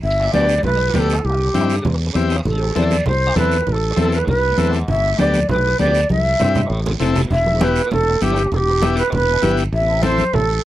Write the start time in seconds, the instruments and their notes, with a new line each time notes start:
0.03 fingered electric bass G1, shakuhachi E5, long guiro
0.33 fingered electric bass D2, transistor combo organ B3 D4 G4, shakuhachi D5, high conga, short guiro
0.49 short guiro
0.63 fingered electric bass B1, shakuhachi B4, low conga, long guiro
0.94 fingered electric bass D2, transistor combo organ B3 D4 G4, shakuhachi B4, high conga, low conga, short guiro
0.99 shakuhachi A4
1.10 short guiro
1.24 fingered electric bass C2, shakuhachi G4, long guiro
1.54 fingered electric bass G2, transistor combo organ C4 E4 G4, high conga, short guiro
1.70 short guiro
1.85 fingered electric bass E2, low conga, long guiro
2.15 fingered electric bass E2, transistor combo organ C4 E4 G4, high conga, short guiro
2.30 short guiro
2.45 fingered electric bass A1, shakuhachi A4, low conga, long guiro
2.75 fingered electric bass E2, transistor combo organ C4 E4 A4, shakuhachi D5, high conga, short guiro
2.90 high conga, short guiro
3.06 fingered electric bass C2, shakuhachi C5, low conga, long guiro
3.36 fingered electric bass E2, transistor combo organ C4 E4 A4, shakuhachi B4, high conga, low conga, short guiro
3.51 short guiro
3.67 fingered electric bass A1, shakuhachi B4, low conga, long guiro
3.72 shakuhachi A4
3.96 fingered electric bass E2, transistor combo organ C4 E4 A4, high conga, short guiro
4.12 shakuhachi B4, short guiro
4.27 fingered electric bass C2, shakuhachi B4, low conga, long guiro
4.57 fingered electric bass E2, transistor combo organ C4 E4 A4, high conga, short guiro
4.73 short guiro
4.88 fingered electric bass G1, shakuhachi E5, low conga, long guiro
5.19 fingered electric bass D2, transistor combo organ B3 D4 G4, shakuhachi D5, high conga, short guiro
5.34 high conga, short guiro
5.49 fingered electric bass B1, shakuhachi B4, low conga, long guiro
5.79 fingered electric bass D2, transistor combo organ B3 D4 G4, shakuhachi D5, high conga, short guiro
5.94 short guiro
6.09 fingered electric bass C2, shakuhachi E5, high conga, long guiro
6.40 fingered electric bass G2, transistor combo organ C4 E4 G4, low conga, short guiro
6.55 low conga, short guiro
6.70 fingered electric bass A1, long guiro
6.86 low conga
7.00 fingered electric bass F1, transistor combo organ C4 E4 A4, low conga, short guiro
7.15 low conga, short guiro
7.30 fingered electric bass E1, shakuhachi E5, high conga, low conga, long guiro
7.46 high conga
7.60 transistor combo organ B3 E4 G4, shakuhachi B4, high conga, short guiro
7.76 short guiro
7.91 fingered electric bass E1, shakuhachi A4, high conga, low conga, long guiro
8.21 fingered electric bass G1, transistor combo organ B3 E4 G4, shakuhachi G4, high conga, short guiro
8.36 short guiro
8.52 fingered electric bass E1, shakuhachi A4, high conga, low conga, long guiro
8.56 shakuhachi G4
8.82 transistor combo organ B3 E4 G4, high conga, short guiro
8.97 shakuhachi B4, short guiro
9.12 fingered electric bass E1, shakuhachi B4, high conga, low conga, long guiro
9.42 fingered electric bass G1, transistor combo organ B3 E4 G4, high conga, short guiro
9.57 short guiro
9.72 fingered electric bass A1, shakuhachi E5, high conga, long guiro
10.02 transistor combo organ C4 E4 A4, shakuhachi C5, high conga, short guiro
10.18 high conga, short guiro
10.33 fingered electric bass A1, shakuhachi A4, high conga, low conga, long guiro